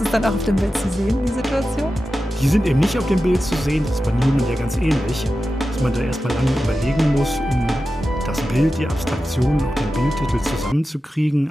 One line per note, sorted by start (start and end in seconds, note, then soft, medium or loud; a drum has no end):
0.00 0.56 E1 medium
0.00 0.20 G3 medium
0.00 1.06 G3 medium
0.00 0.22 D4 medium
0.00 1.06 D4 medium
0.00 0.24 E4 medium
0.00 1.06 E4 medium
0.00 0.26 B4 loud
0.00 1.06 B4 medium
0.06 snare loud
0.06 closed hi-hat medium
0.20 1.06 G3 medium
0.20 1.07 D4 medium
0.20 open hi-hat medium
0.20 shaker medium
0.24 1.08 E4 medium
0.24 1.09 B4 loud
0.32 shaker soft
0.40 closed hi-hat loud
0.58 0.94 G1 loud
0.58 kick loud
0.58 snare soft
0.58 closed hi-hat medium
0.58 shaker medium
0.67 shaker soft
0.75 snare loud
0.75 closed hi-hat medium
0.84 kick medium
0.84 closed hi-hat soft
0.92 1.08 B1 medium
0.92 open hi-hat medium
0.92 shaker medium
1.06 2.47 A1 medium
1.06 1.57 A3 medium
1.06 6.61 A3 medium
1.06 1.59 C4 medium
1.06 6.61 C4 medium
1.06 6.61 G4 medium
1.06 10.72 B4 medium
1.06 kick loud
1.06 closed hi-hat medium
1.11 1.60 G4 medium
1.11 1.61 B4 medium
1.27 kick medium
1.27 closed hi-hat medium
1.27 shaker medium
1.44 snare loud
1.44 closed hi-hat medium
1.58 2.44 A3 medium
1.58 2.46 C4 medium
1.58 open hi-hat medium
1.58 shaker medium
1.63 2.47 G4 medium
1.63 2.48 B4 medium
1.79 closed hi-hat medium
1.96 kick loud
1.96 closed hi-hat medium
1.96 shaker medium
2.06 shaker soft
2.14 snare loud
2.14 closed hi-hat medium
2.31 open hi-hat medium
2.31 shaker medium
2.45 3.17 A1 medium
2.45 2.96 A3 medium
2.45 2.98 C4 medium
2.45 kick loud
2.45 closed hi-hat medium
2.49 2.99 G4 medium
2.49 3.00 B4 loud
2.66 closed hi-hat medium
2.66 shaker medium
2.83 snare loud
2.83 closed hi-hat medium
2.97 3.82 A3 medium
2.97 3.85 C4 medium
2.97 open hi-hat medium
2.97 shaker medium
3.01 3.86 G4 medium
3.01 3.87 B4 loud
3.18 3.86 E1 medium
3.18 closed hi-hat medium
3.35 kick loud
3.35 snare soft
3.35 closed hi-hat medium
3.35 shaker medium
3.44 shaker soft
3.52 snare loud
3.52 closed hi-hat medium
3.62 kick medium
3.70 open hi-hat medium
3.70 shaker medium
3.84 5.25 A1 loud
3.84 4.35 A3 medium
3.84 4.37 C4 medium
3.84 kick loud
3.84 closed hi-hat medium
3.88 4.38 G4 medium
3.88 4.39 B4 medium
4.04 kick medium
4.04 closed hi-hat medium
4.04 shaker medium
4.22 snare loud
4.22 closed hi-hat medium
4.36 5.21 A3 medium
4.36 5.23 C4 medium
4.36 open hi-hat medium
4.36 shaker medium
4.40 5.25 G4 medium
4.40 5.26 B4 loud
4.57 closed hi-hat medium
4.74 kick loud
4.74 closed hi-hat medium
4.74 shaker medium
4.83 shaker soft
4.91 snare loud
4.91 closed hi-hat medium
5.09 open hi-hat medium
5.09 shaker medium
5.23 6.11 A1 loud
5.23 5.74 A3 medium
5.23 5.75 C4 medium
5.23 kick loud
5.23 closed hi-hat medium
5.27 5.77 G4 medium
5.27 5.78 B4 medium
5.43 closed hi-hat medium
5.43 shaker medium
5.61 snare loud
5.61 closed hi-hat medium
5.75 6.61 A3 medium
5.75 6.62 C4 medium
5.75 open hi-hat medium
5.75 shaker medium
5.79 6.63 G4 medium
5.79 6.65 B4 loud
5.87 shaker soft
5.95 closed hi-hat medium
6.13 snare soft
6.13 closed hi-hat medium
6.13 shaker medium
6.22 closed hi-hat soft
6.22 shaker soft
6.30 6.63 C2 loud
6.30 snare loud
6.30 closed hi-hat medium
6.39 snare medium
6.39 closed hi-hat soft
6.47 snare medium
6.47 open hi-hat medium
6.47 shaker medium
6.57 snare medium
6.57 closed hi-hat soft
6.61 8.02 E1 loud
6.61 7.12 G3 medium
6.61 10.72 G3 medium
6.61 7.14 D4 medium
6.61 10.72 D4 medium
6.61 10.72 E4 medium
6.61 6.84 D5 medium
6.61 kick loud
6.61 closed hi-hat medium
6.61 crash medium
6.66 7.15 E4 medium
6.66 7.16 B4 medium
6.82 7.18 E5 loud
6.82 kick medium
6.82 closed hi-hat medium
6.82 shaker medium
6.99 snare loud
6.99 closed hi-hat loud
7.13 7.99 G3 medium
7.13 8.01 D4 medium
7.13 7.87 G5 loud
7.13 open hi-hat medium
7.13 shaker medium
7.18 8.02 E4 medium
7.18 8.03 B4 loud
7.34 closed hi-hat loud
7.51 kick loud
7.51 closed hi-hat medium
7.51 shaker medium
7.61 shaker soft
7.69 snare loud
7.69 closed hi-hat medium
7.86 8.03 A5 loud
7.86 open hi-hat medium
7.86 shaker medium
8.00 8.72 E1 loud
8.00 8.51 G3 medium
8.00 8.53 D4 medium
8.00 8.36 B5 loud
8.00 kick loud
8.00 closed hi-hat medium
8.05 8.54 E4 medium
8.05 8.55 B4 medium
8.21 closed hi-hat medium
8.21 shaker medium
8.38 snare loud
8.38 closed hi-hat medium
8.52 9.37 G3 medium
8.52 9.40 D4 medium
8.52 open hi-hat medium
8.52 shaker medium
8.57 9.41 E4 medium
8.57 9.42 B4 loud
8.73 9.41 E2 medium
8.73 closed hi-hat loud
8.90 kick loud
8.90 snare soft
8.90 closed hi-hat medium
8.90 shaker medium
8.99 shaker soft
9.07 snare loud
9.07 closed hi-hat loud
9.17 kick medium
9.25 open hi-hat medium
9.25 shaker medium
9.39 10.72 E1 loud
9.39 9.89 G3 medium
9.39 9.92 D4 medium
9.39 9.61 G5 medium
9.39 kick loud
9.39 closed hi-hat loud
9.43 9.93 E4 medium
9.43 9.94 B4 medium
9.59 9.93 A5 loud
9.59 kick medium
9.59 closed hi-hat medium
9.59 shaker medium
9.77 snare loud
9.77 closed hi-hat medium
9.90 10.72 G3 medium
9.90 10.72 D4 medium
9.90 10.64 B5 loud
9.90 open hi-hat medium
9.90 shaker medium
9.95 10.72 E4 medium
9.95 10.72 B4 loud
10.11 closed hi-hat loud
10.29 kick loud
10.29 closed hi-hat medium
10.29 shaker medium
10.38 shaker soft
10.46 snare loud
10.46 closed hi-hat medium
10.63 10.72 C6 loud
10.63 open hi-hat medium
10.63 shaker medium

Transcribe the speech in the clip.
es dann auch auf dem Bild zu sehen, die Situation? Die sind eben nicht auf dem Bild zu sehen. Das ist bei Newman ja ganz ähnlich, dass man da erstmal lange überlegen muss, um das Bild, die Abstraktionen, auch den Bildtitel zusammenzukriegen.